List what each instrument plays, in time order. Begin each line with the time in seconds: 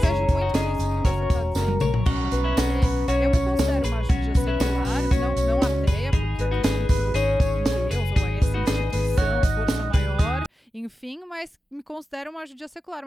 0.03 fingered electric bass F#1, clean electric guitar C#4 G#4, soft synth lead C#5, glockenspiel A#5, kick, closed hi-hat, tambourine
0.29 fingered electric bass F#1, kick, closed hi-hat, tambourine
0.41 clean electric guitar D#4 F#4
0.53 fingered electric bass F#1, clean electric guitar C#4 G#4, soft synth lead D#5, snare, closed hi-hat, tambourine
0.79 fingered electric bass F#1, closed hi-hat, tambourine
1.05 fingered electric bass F#1, clean electric guitar F#4 A#4, soft synth lead C#5, kick, closed hi-hat, tambourine
1.30 fingered electric bass E1, kick, closed hi-hat, tambourine
1.55 fingered electric bass F#1, soft synth lead A#4, snare, tambourine
1.68 high tom
1.80 fingered electric bass A#1, clean electric guitar A#4 C#5, mid tom, tambourine
1.94 floor tom
2.06 fingered electric bass B1, clean electric guitar C#4 F#4, glockenspiel C#6, kick, crash, tambourine
2.31 fingered electric bass B1, soft synth lead B4, hi-hat pedal, open hi-hat, tambourine
2.44 clean electric guitar C#4 E4
2.57 fingered electric bass B1, clean electric guitar C#4 F#4, snare, hi-hat pedal, open hi-hat, tambourine
2.82 fingered electric bass B1, soft synth lead B4, kick, hi-hat pedal, open hi-hat, tambourine
3.08 fingered electric bass B1, clean electric guitar C#4 F#4, soft synth lead C#5, hi-hat pedal, open hi-hat, tambourine
3.33 fingered electric bass B1, soft synth lead C#5, kick, hi-hat pedal, open hi-hat, tambourine
3.59 fingered electric bass C#2, snare, hi-hat pedal, open hi-hat, tambourine
3.84 fingered electric bass A#1, clean electric guitar G#4 B4, hi-hat pedal, open hi-hat, tambourine
4.09 fingered electric bass B1, clean electric guitar C#4 F#4, kick, hi-hat pedal, open hi-hat, tambourine
4.34 fingered electric bass B1, soft synth lead B4, kick, hi-hat pedal, open hi-hat, tambourine
4.48 clean electric guitar C#4 E4
4.60 fingered electric bass B1, clean electric guitar C#4 F#4, snare, hi-hat pedal, open hi-hat, tambourine
4.85 fingered electric bass B1, soft synth lead B4, hi-hat pedal, open hi-hat, tambourine
5.11 fingered electric bass B1, clean electric guitar C#4 F#4, soft synth lead C#5, kick, hi-hat pedal, open hi-hat, tambourine
5.36 fingered electric bass B1, soft synth lead C#5, hi-hat pedal, open hi-hat, tambourine
5.62 fingered electric bass C#2, snare, hi-hat pedal, open hi-hat, tambourine
5.87 fingered electric bass F#1, clean electric guitar G#4 B4, kick, hi-hat pedal, open hi-hat, tambourine
6.13 fingered electric bass G#1, clean electric guitar D#4 G#4, glockenspiel B5, kick, hi-hat pedal, open hi-hat
6.38 fingered electric bass G#1, soft synth lead B4, hi-hat pedal, open hi-hat
6.51 clean electric guitar D#4 F#4
6.63 fingered electric bass G#1, clean electric guitar D#4 G#4, snare, hi-hat pedal, open hi-hat, tambourine
6.89 fingered electric bass G#1, soft synth lead B4, kick, hi-hat pedal, open hi-hat, tambourine
7.14 fingered electric bass G#1, clean electric guitar D#4 G#4, soft synth lead C#5, hi-hat pedal, open hi-hat, tambourine
7.40 fingered electric bass G#1, soft synth lead C#5, kick, hi-hat pedal, open hi-hat, tambourine
7.65 fingered electric bass A#1, snare, hi-hat pedal, open hi-hat, tambourine
7.91 fingered electric bass F#1, clean electric guitar G#4 B4, hi-hat pedal, open hi-hat, tambourine
8.16 fingered electric bass G#1, clean electric guitar D#4 G#4, kick, hi-hat pedal, open hi-hat, tambourine
8.42 fingered electric bass G#1, soft synth lead B4, kick, hi-hat pedal, open hi-hat, tambourine
8.54 clean electric guitar D#4 F#4
8.67 fingered electric bass G#1, clean electric guitar D#4 G#4, snare, hi-hat pedal, open hi-hat, tambourine
8.92 fingered electric bass G#1, soft synth lead B4, hi-hat pedal, open hi-hat, tambourine
9.17 fingered electric bass G#1, clean electric guitar D#4 F#4, soft synth lead C#5, glockenspiel F#6, kick, hi-hat pedal, open hi-hat, tambourine
9.43 fingered electric bass G#1, soft synth lead D#5, kick, hi-hat pedal, open hi-hat, tambourine
9.68 fingered electric bass A#1, snare, hi-hat pedal, open hi-hat, tambourine
9.93 fingered electric bass C#2, clean electric guitar G#4 B4, kick, hi-hat pedal, open hi-hat, tambourine
10.19 fingered electric bass D#2, clean electric guitar D#4 G#4, glockenspiel D#6, kick, hi-hat pedal, open hi-hat, tambourine